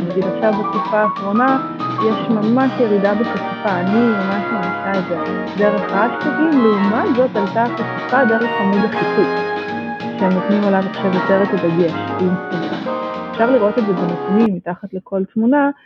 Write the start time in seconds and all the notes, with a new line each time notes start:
Already playing: E2 D3 F#3 C4 E4
0.09 C#5, ride
0.20 G2 E3 G3 A3 B3 D5, ride
0.24 E4 A4
0.41 E3 A3 B3 G4 G5, muted upright bass stroke, snare
0.52 F#2 G3 B3 E4 A4 B5, hi-hat pedal, ride
0.64 D6
0.72 E3 A3 B3 G4 C#6, snare, ride
0.81 E2 G3 A#5, snare, ride
0.86 B3 E4 A4 B5
1.04 C#6, kick
1.16 D2 G3 B3 E4 A4 D6, hi-hat pedal, ride
1.35 D#6, ride
1.47 C#2 C#3 E3 B3 D#4 E4 E6, snare, ride
1.51 G#4
1.67 kick
1.78 B1 C#3 B3 E4 G#4 D#6, snare, hi-hat pedal
1.89 snare
1.98 D3 C4 G4 C#6, snare
2.09 A#1 A#2 G3 G#3 C4 D4 D6, snare
2.14 G4
2.20 mid tom
2.30 mid tom
2.41 C2 A#2 G#3 D4 G4, snare, hi-hat pedal
2.60 D#4, kick, crash
2.65 C4 F4 G#4 D#5
2.72 D#2 D#3 G3 A#3 D4 D#4
2.77 A#3 D#4 G4 D5
3.03 G2 D#3 G3 A#3 D4 D#4, hi-hat pedal, ride
3.09 A#3 G4 D5 D#5
3.23 D#3 A#3 D4 G4, snare, ride
3.36 A#2 D#3 G3 A#3 D4 D#4 G4 D5, ride
3.40 D#4 A#4 G5
3.67 C3 D#3 G3 A#3 D4 F4 G4 A#4, hi-hat pedal, ride
3.71 F5
3.87 G#3 D#4 F4, kick, crash
3.91 C#4 G#4 B4 F5
3.99 C#3 G#3 B3
4.03 F4
4.19 snare
4.30 A#2 C#3 G#3 B3 F4, hi-hat pedal, ride
4.50 F3 B3 C#4 G#4
4.62 G#2 C#3 G#3 B3 F4, ride
4.93 G2 C#3 G#3 B3 F4, snare, hi-hat pedal, ride
5.14 D#3 A#3 C#4 D#4 G#4 A#4 D#5, kick
5.25 F#2 F#3 A#3 D#4 G#4, ride
5.46 snare
5.56 F2 D#3 F#3 A#3 C#4 D#4 G#4 C#5, hi-hat pedal, ride
5.60 A#3 D#4 G#4
5.77 D#3 F#3 A#3 C#4 D#4 G#4 A#4 D#5, ride
5.88 D#2 F#3 A#3 C#4 D#4 F4 F#4 G#4 A#4 F5, ride
6.08 C#4 D#4 F#4 A#4 C#5 F#5, kick
6.19 A#1 F#3 A#3 D#4 G#4, hi-hat pedal, ride
6.41 C#3 D#3 G#3 D#4 A#4 C#5 G#5
6.51 F#1 F#2 E3 A#3 C4 C#4 G#4 C#5 E5 C6, ride
6.71 C#3 E3 A#3 F#4 C#5 E5 A#5, snare
6.82 G#1 F#2 E3 A#3 C#4 E4 F#4 A#4 F#5, hi-hat pedal, ride
6.87 C#5
6.94 snare
7.04 snare
7.14 A#1 F#2 E3 A#3 C#4, ride
7.34 F#3 C#4 E4 A#4, snare
7.45 C2 F#2 E3 A#3 C#4, hi-hat pedal, ride
7.65 A#3 C#4 E4 F#4 A#4 E5, ride
7.77 B1 B2 D#3 F#3 A#3 C#4 D#4 F#4 A#4 D#5, ride
7.97 snare
8.08 C#2 B2 D#3 A#3 C#4 D#4 F#4 A#4 C#5 F#5, hi-hat pedal, ride
8.28 D#3 B3 C#4 A#4, ride
8.39 D#2 B2 D#3 F#3 A#3 C#4 F#4 C#5 D#5 A#5, ride
8.50 B1
8.61 A#1
8.72 F#2 B2 D#3 G#3 A#3 C#4 F4 A#4 C#5 G#5, hi-hat pedal, ride
8.92 C3 D#3 F4 G#4 C5 D#5 G#5, muted upright bass stroke, kick, crash
9.03 F2 D#3 F3 G#3 C4 D#4 G#4
9.24 ride
9.35 F2 G2 D#3 G#3 C4, hi-hat pedal, ride
9.56 snare, ride
9.67 G#2 E3 A#3 D4 G#4, ride
9.87 muted upright bass stroke
9.99 A#2 E3 A#3 D4 G#4, hi-hat pedal, ride
10.18 D#3 G#3 A#3 B3 D4 E4 G#4 A#4 B4 E5, ride
10.30 D#2 D#3 G3 A#3 D4 D#4 G4 D5, ride
10.41 D2
10.50 A#1, snare
10.58 D2 D5
10.62 D#3 G3 A#3 D4 D#4 G4 D5 D#5, hi-hat pedal, ride
10.82 ride
10.93 C2 C3 E3 A#3 C#4 E4 G4 A#4 C#5 G5, ride
11.12 E3 G3 A#3 C4 C#4 G4 A#4 C#5 E5 A#5, snare, ride
11.24 G1 C3 E3 A#3 C#4, hi-hat pedal
11.44 C3 D#3 G#3 F4 C5 D#5 G#5, muted upright bass stroke, ride
11.56 F1 F2 D#3 G#3 C4, ride
11.68 snare
11.78 snare
11.88 G#1 F2 D#3 G#3 C4 D#4 F4 G#4 C5 F5, hi-hat pedal, ride
11.92 C4
12.07 F#3 A#3 D4 G#4, ride
12.16 A#1 F5, ride
12.20 A#2 G#3 D4 F#4 G#4 C#5 F#5
12.24 D4
12.50 D2 A#2 G#3 D4 F#4, snare, hi-hat pedal
12.61 snare
12.71 snare
12.82 D#2 D#3 G3 A#3 D4 D#4 G4 C5, kick, crash
13.01 snare
13.13 F2 D#3 G3 A#3 D4, hi-hat pedal, ride
13.33 D4 A#4, kick, crash
13.37 G3 D#4
13.45 G2 D#3 G3 A#3 D4
13.65 kick
13.77 D#2 D#3 G3 A#3 D4 G4, hi-hat pedal, ride
13.96 F3 G#3 B3 C#4 D#4 G#4, muted upright bass stroke, snare, ride
14.00 B3
14.09 C#2 C#3 G#3 B3 F4, ride
14.40 B1 C#3 F3 G#3 B3 C#4 D#4 F4, hi-hat pedal, ride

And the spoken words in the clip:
נגיד עכשיו בתקופה האחרונה יש ממש ירידה בחשיפה, אני ממש מרגישה את זה דרך האשטגים, לעומת זאת עלתה החשיפה דרך עמוד החיפוש, שהם נותנים עליו עכשיו יותר את הדגש, אינסטגרם. אפשר לראות את זה בנתונים מתחת לכל תמונה,